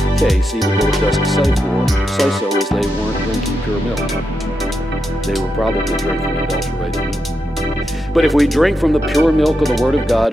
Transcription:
Already playing: G1 G4 D5 A5 B5
0.18 closed hi-hat
0.30 kick, closed hi-hat
0.49 closed hi-hat
0.61 G2 D4 F#4 G4 B4, tambourine
0.81 G1, cross-stick, closed hi-hat
0.93 snare, closed hi-hat
1.13 G1
1.25 closed hi-hat
1.44 D4 F#4 G4 B4, kick, closed hi-hat
1.56 B1, closed hi-hat
1.88 G2 D4 F#4 G4 B4, kick, closed hi-hat, tambourine
2.08 cross-stick, closed hi-hat
2.20 snare, closed hi-hat
2.51 D4 F#4 G4 B4, closed hi-hat
2.61 closed hi-hat
2.71 B1
2.83 E1 E4, closed hi-hat, downlifter
3.09 B4
3.14 D4 E4 G4 B4
3.34 closed hi-hat
3.46 closed hi-hat
3.92 G5
3.97 D4 E4 G4 D5, closed hi-hat
4.09 D4 E4 G4 C#5, closed hi-hat
4.40 closed hi-hat
4.60 D4 E4 G4 B4, closed hi-hat
4.72 closed hi-hat
4.92 D4 E4 G4 B4
5.04 closed hi-hat
5.24 closed hi-hat
5.35 closed hi-hat
5.67 D4 E4 G4 B4
5.87 closed hi-hat
5.99 closed hi-hat
6.49 D4 E4 G4 B4, closed hi-hat
6.62 closed hi-hat
6.93 D4 E4 G4 B4, closed hi-hat
7.13 closed hi-hat
7.25 closed hi-hat
7.57 D4 E4 G4 B4, closed hi-hat
7.76 D4 E4 G4 B4
7.88 G1 G4, closed hi-hat
8.07 D5
8.20 D4 F#4 G4 B4
8.39 closed hi-hat
8.51 closed hi-hat
8.65 A5
9.02 D4 F#4 G4 E5
9.14 D4 F#4 G4 D5, closed hi-hat
9.46 closed hi-hat
9.65 D4 F#4 G4 B4, closed hi-hat
9.78 closed hi-hat
9.97 D4 F#4 G4 B4
10.09 closed hi-hat
10.17 B5

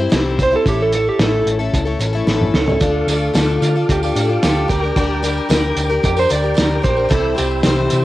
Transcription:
0.00 G3 C4 E4 C5
0.09 C2 C3 E3 G3 C4 E4 C5, snare, closed hi-hat
0.39 G3 C4 E4 C5, kick, closed hi-hat
0.51 G3 C4 E4 C5
0.56 A4
0.66 A1 A2 E3 A3 C#4 E4 G4 A4, kick, closed hi-hat
0.82 A4
0.93 A3 C#4 E4 A4, closed hi-hat
0.97 A4
1.09 G4
1.19 A1 A2 E3 A3 C#4 E4 A4, snare, closed hi-hat
1.23 A4
1.46 A1, closed hi-hat
1.59 A3 C#4 E4 A4
1.74 C#2, kick, closed hi-hat
1.85 A3 C#4 E4 A4
1.99 A1 A3 C#4 E4 A4, closed hi-hat
2.13 A3 C#4 E4 A4
2.27 A1 A2 E3 A3 C#4 E4 A4, snare
2.41 mid tom
2.54 C#2 A3 C#4 E4 A4, snare
2.66 A3 C#4 E4 A4, floor tom
2.80 D2 D3 A3 D4 F4 A4, kick, closed hi-hat
2.84 A4 F5 D6
3.07 D2 A3 D4 F4, closed hi-hat, tambourine
3.11 A4
3.33 D2 D3 A3 D4 F4 A4, snare, closed hi-hat, tambourine
3.49 tambourine
3.62 D3 F4, closed hi-hat, tambourine
3.75 D4 F4 A4, tambourine
3.89 D2 G4, kick, closed hi-hat, tambourine
4.03 D4 F4 G4 A4, tambourine
4.15 A2 A3 D4 F4 A4, closed hi-hat, tambourine
4.28 D4 F4 A4
4.42 D2 D3 A3 D4 F4 G4 A4, snare, closed hi-hat, tambourine
4.68 D2 G3 D4 G4 A#4 G5 D6, kick, closed hi-hat
4.82 D4 G4 A#4
4.96 D2 D3 G3 D4 G4 A#4, kick, closed hi-hat
5.22 G3 D4 G4 A#4, closed hi-hat, tambourine
5.37 tambourine
5.49 D2 D3 G3 D4 G4 A#4, snare, closed hi-hat, tambourine
5.76 D2, closed hi-hat, tambourine
5.89 D4 G4 A#4, tambourine
6.03 F2 G4, kick, closed hi-hat, tambourine
6.17 D4 G4 A#4 C5, tambourine
6.29 D2 G3 D4 G4 A#4 D5, closed hi-hat, tambourine
6.42 D4 G4 A#4
6.54 D2 D3 G3 D4 G4 A#4, snare, closed hi-hat, tambourine
6.71 tambourine
6.82 A#1 G3 D4 G4 A#4 C5, kick, closed hi-hat
6.96 D4 G4 A#4
7.09 C2 C3 E3 G3 C4 E4 A4 C5 E6, kick, closed hi-hat
7.35 G3 C4 E4 G4 C5, closed hi-hat, tambourine
7.39 C2
7.51 tambourine
7.63 C2 C3 E3 G3 C4 C5, snare, closed hi-hat, tambourine
7.67 E4
7.77 tambourine
7.90 C3, closed hi-hat, tambourine

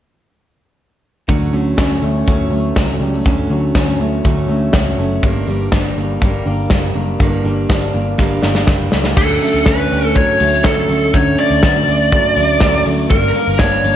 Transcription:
1.28 D2 D3 F#3 A3 C#4, kick, closed hi-hat
1.53 D2 F#3 A3 C#4
1.77 D2 D3 F#3 A3 C#4, kick, snare, closed hi-hat
2.01 D2 F#3 A3 C#4
2.26 D2 D3 F#3 A3 C#4, kick, closed hi-hat
2.50 D2 F#3 A3 C#4
2.75 C#2 D3 F#3 A3 C#4, kick, snare, closed hi-hat
2.99 C#2 F#3 G3 A3 C#4
3.14 A3
3.25 D2 D3 F#3 A3 C#4, kick, closed hi-hat
3.50 D2 F#3 A3 C#4
3.74 D2 D3 F#3 A3 C#4, kick, snare, closed hi-hat
4.00 D2 F#3 A3 C#4
4.24 D2 D3 F#3 A3 C#4, kick, closed hi-hat
4.48 D2 F#3 A3 C#4
4.73 C#2 D3 F#3 A3 C#4, kick, snare, closed hi-hat
4.98 F#1 F#3 A3 C#4
5.22 G1 G2 D3 G3 A#3 D4, kick, closed hi-hat
5.47 G1 G3 A#3 D4
5.72 G1 D3 G3 A#3, kick, snare, closed hi-hat
5.76 D4
5.96 G1 G3 A#3 D4
6.21 G1 G2 D3 G3 A#3 D4, kick, closed hi-hat
6.45 G1 G3 A#3 D4
6.70 F#1 D3 G3 A#3 D4, kick, snare, closed hi-hat
6.95 F#1 G3 A#3 D4
7.20 G1 G2 D3 G3 A#3 D4, kick, closed hi-hat
7.44 G1 G3 A#3 D4
7.69 G1 D3 G3 A#3 D4, kick, snare, closed hi-hat
7.93 G1 G3 A#3 D4
8.18 G1 G2 D3 G3 A#3 D4, kick, snare
8.42 G1 G3 A#3 D4, snare
8.55 snare
8.67 F#1 D3 G3 A#3 D4, kick, snare
8.91 C#2 G3 A#3 D4, snare
9.04 snare
9.16 D2 D3 F#3 A3 C#4 A4, kick, crash
9.41 F#3 A3 C#4, open hi-hat
9.54 D2
9.65 D2 D3 F#3 A3 C#4 B4, kick, snare, closed hi-hat
9.89 D2 F#3 G3 A3 C#4, open hi-hat
10.04 A3
10.14 D3 F#3 A3 C#4 C#5, kick, closed hi-hat
10.38 D2 F#3 A3 C#4, open hi-hat
10.63 D2 D3 F#3 A3 C#4 A4, kick, snare, closed hi-hat
10.88 D2 F#3 A3 C#4, open hi-hat
11.14 D2 D3 F#3 A3 C#4 C#5, kick, closed hi-hat
11.38 F#3 A3 C#4 D5, open hi-hat
11.50 D2
11.63 D2 D3 F#3 A3 B3 C#4, kick, snare, closed hi-hat
11.87 D2 F#3 A3 C#4, open hi-hat
12.11 D3 F#3 A3 C#4, kick, closed hi-hat
12.36 D2 F#3 A3 C#4, open hi-hat
12.60 D2 D3 F#3 A3 C#4, kick, snare, closed hi-hat
12.85 D2 F#3 A3 C#4, open hi-hat
13.09 G1 G2 D3 G3 A#3 D4 A#4, kick, closed hi-hat
13.35 G3 A#3 D4, open hi-hat
13.48 G1
13.59 G2 D3 G3 A#3 D4 C#5, kick, snare, closed hi-hat
13.84 G1 G3 A#3 D4, open hi-hat

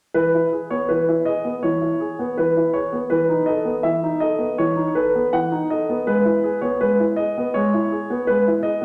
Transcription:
0.14 E3 B4
0.35 E4
0.52 G#4
0.70 B3 C#5
0.89 E3 B4
1.09 E4
1.25 G#4 D#5
1.45 B3
1.63 E3 C#5
1.81 E4
2.00 G#4
2.19 B3
2.37 E3 B4
2.57 E4
2.74 G#4 C#5
2.93 B3
3.10 E3 B4
3.29 D#4
3.46 A4 D#5
3.65 B3
3.83 E3 E5
4.03 D#4
4.20 A4 D#5
4.38 B3
4.58 E3 C#5
4.76 D#4
4.95 A4 B4
5.15 B3
5.33 E3 F#5
5.52 D#4
5.70 A4 D#5
5.89 B3
6.07 G#3 B4
6.25 E4
6.44 G#4
6.61 B3 C#5
6.81 G#3 B4
7.00 E4
7.16 G#4 D#5
7.37 B3
7.54 G#3 C#5
7.74 E4
7.92 G#4
8.10 B3
8.27 G#3 B4
8.47 E4
8.63 G#4 D#5

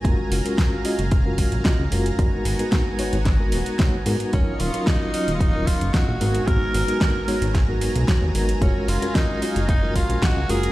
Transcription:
Already playing: F#3 G#5 A#5
0.04 F#1 G#3 C#4 F4 F#4 A#4 F5, kick, closed hi-hat
0.31 F#1, open hi-hat
0.44 G#3 C#4 F4 F#4 A#4, closed hi-hat
0.58 kick, snare, closed hi-hat
0.84 G#3 C#4 F4 F#4 D#5, open hi-hat
0.99 F#1, closed hi-hat
1.11 kick, closed hi-hat
1.25 G#3 C#4 F4 F#4 A#4
1.38 kick, open hi-hat
1.52 A#1, closed hi-hat
1.65 G#3 C#4 F4 F#4 D#5, kick, snare, closed hi-hat
1.79 C#2
1.91 F#1 G#3 C#4 F4 F#4 A#4, open hi-hat
2.06 closed hi-hat
2.18 G#1 G#3 B3 D#4 F#4 A#4 G#5, kick, closed hi-hat
2.45 G#1, open hi-hat
2.59 G#3 B3 D#4 F#4 A#4, closed hi-hat
2.72 kick, snare, closed hi-hat
2.98 G#1 G#3 B3 D#4 F#4 C#5, open hi-hat
3.13 G#1, closed hi-hat
3.25 kick, snare, closed hi-hat
3.39 G#3 B3 D#4 F#4 A#4
3.52 D#1, open hi-hat
3.66 closed hi-hat
3.79 G#3 B3 D#4 F#4 C#5, kick, snare, closed hi-hat
4.06 G#2 G#3 B3 D#4 F#4 A#4, open hi-hat
4.20 closed hi-hat
4.32 D#1 F#3 C#4 D#5 F5 C#6, kick, closed hi-hat
4.60 D#1 F4, open hi-hat
4.74 F#3 C#4 D#4 F4 A#4, closed hi-hat
4.87 D#4, kick, snare, closed hi-hat
5.14 F#3 C#4 D#4 F4 D#5, open hi-hat
5.28 D#1, closed hi-hat
5.35 F4
5.40 D#4, kick, closed hi-hat
5.54 F#3 C#4 D#4 F4 A#4
5.67 F4, kick, open hi-hat
5.81 F#1, closed hi-hat
5.93 F#3 C#4 D#4 F4 F#4 D#5, kick, snare, closed hi-hat
6.08 A#1
6.20 G#1 G#3 B3 D#4 F#4 A#4 G#5 A#5, open hi-hat
6.35 closed hi-hat
6.47 G#1 G#3 B3 D#4 F#4 A#4, kick, closed hi-hat
6.74 G#1, open hi-hat
6.87 G#3 B3 D#4 F#4 A#4, closed hi-hat
7.01 kick, snare, closed hi-hat
7.27 G#1 G#3 B3 D#4 F#4 C#5, open hi-hat
7.42 G#1, closed hi-hat
7.55 kick, snare, closed hi-hat
7.68 G#3 B3 D#4 F#4 A#4
7.81 open hi-hat
7.95 B1, closed hi-hat
8.07 G#3 B3 D#4 F#4 C#5, kick, snare, closed hi-hat
8.22 D#2
8.34 G#1 G#3 B3 D#4 F#4 A#4, open hi-hat
8.49 closed hi-hat
8.61 F#1 G#3 C#4 F4 F#4 A#4 F5, kick, closed hi-hat
8.88 F#1 F4, open hi-hat
9.02 G#3 C#4 F4 F#4 A#4, closed hi-hat
9.15 D#4, kick, snare, closed hi-hat
9.41 G#3 C#4 F4 F#4 D#5, open hi-hat
9.56 F#1, closed hi-hat
9.69 D#4, kick, closed hi-hat
9.82 G#3 C#4 F4 F#4 A#4
9.96 F4, kick, open hi-hat
10.09 A#1, closed hi-hat
10.22 G#3 C#4 F4 F#4 D#5, kick, snare, closed hi-hat
10.36 C#2
10.49 F#1 G#3 C#4 F4 F#4 G#4 A#4, open hi-hat
10.63 closed hi-hat

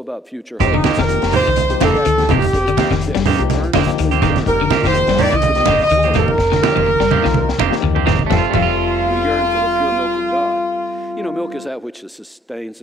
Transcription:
0.60 F1 D#3 F3 A#3 C4 D#4 G4, muted clean electric guitar stroke, kick, closed hi-hat, low conga
0.74 D3, high conga
0.84 D#3 A#3 C4 G4, kick, snare, closed hi-hat, high conga
0.97 F1 D#3 A#4, kick, snare, closed hi-hat
1.08 F3 A#3 D#4 G4, closed hi-hat
1.22 F1, snare, closed hi-hat
1.32 D#3 A#3 C4 G4, open hi-hat, high conga, low conga
1.36 C5
1.45 C2 D#3, closed hi-hat
1.56 closed hi-hat, high conga
1.69 F3 A#3 D#4 G4, closed hi-hat
1.80 F1 D3 D#3 A#3 C4 G4 A4, kick, snare, closed hi-hat, high conga, low conga
1.94 kick, snare, closed hi-hat
2.05 D2 D#3, closed hi-hat
2.17 F3 A#3 D#4 G4, snare, closed hi-hat
2.29 F1 C3 D#3 A#3 C4 G4, kick, closed hi-hat, high conga, low conga
2.33 G4
2.42 high conga
2.53 F1, kick, closed hi-hat
2.68 D3
2.77 D#3 F3 A#3 C4 D#4 G4, kick, snare, closed hi-hat, high conga
2.90 F1 D#3, kick, snare, closed hi-hat
3.01 closed hi-hat
3.15 F1 G3, snare, closed hi-hat
3.26 D#3 A#3 C4 G4, open hi-hat, high conga, low conga
3.38 C2 F3 A#3 D#4 G4, closed hi-hat
3.50 snare, closed hi-hat, high conga
3.64 closed hi-hat
3.73 F1 D3 D#3 A#3 C4 G4, kick, snare, closed hi-hat, high conga
3.87 F3 A#3 D#4 G4, kick, snare
3.98 D2 D#3, closed hi-hat
4.11 A#3 C4 G4, closed hi-hat
4.21 F1 D#3 A#3 C4 G4, kick, snare, closed hi-hat, low conga
4.36 snare, closed hi-hat, high conga
4.46 F1 F3 A#3 D#4 G4 A#4, kick, closed hi-hat
4.61 D3
4.70 D#3 A#3 C4 G4, kick, snare, closed hi-hat, high conga
4.83 F1 D#3 A#3 C4 G4 C5, kick, snare, closed hi-hat
4.94 F3 A#3 D#4 G4, closed hi-hat
5.07 F1 G3, snare, closed hi-hat
5.18 D#3 A#3 C4 G4 D5, open hi-hat, high conga, low conga
5.31 C2 D#3 D#5, closed hi-hat
5.42 closed hi-hat, high conga
5.55 F3 A#3 D#4 G4, snare, closed hi-hat
5.65 F1 D3 A#3 C4 G4, muted clean electric guitar stroke, kick, snare, closed hi-hat, high conga, low conga
5.79 D#5, kick, snare, closed hi-hat
5.90 D2 D#3, closed hi-hat
6.03 F3 A#3 C4 D#4 G4, closed hi-hat
6.14 F1 D#3 A#3 C4 G4, kick, snare, closed hi-hat, high conga, low conga
6.18 A#4
6.28 high conga
6.38 F1, kick, snare
6.52 D3, snare, high conga
6.62 D#3 F3 A#3 D#4 G4, muted clean electric guitar stroke, snare, high conga
6.75 F1 D#3 A#3 C4 G4, high tom, high conga
6.86 mid tom
7.00 F1 G3, snare
7.11 D#3 A#3 C4 G4, mid tom, high conga, low conga
7.23 C2 D#3 F3 A#3 D#4 F4, snare
7.34 kick, high conga
7.49 snare
7.58 F1 D#3 A#3 C4 G4, muted clean electric guitar stroke, kick, high conga
7.69 F3 A#3 D#4 G4, snare
7.83 D2 D#3, floor tom
7.95 A#3 C4 G4, floor tom
8.05 F1 D#3 A#3 C4 G4, snare, low conga
8.19 kick, high conga
8.26 G3 A3 C4 F4
8.30 F1 F3 C4 F4 A4, kick, snare, low conga
8.38 F4
8.50 G3 A3 C4 F4, low conga
8.54 F1 F3 C4 F4 A4, kick, crash
8.62 F4

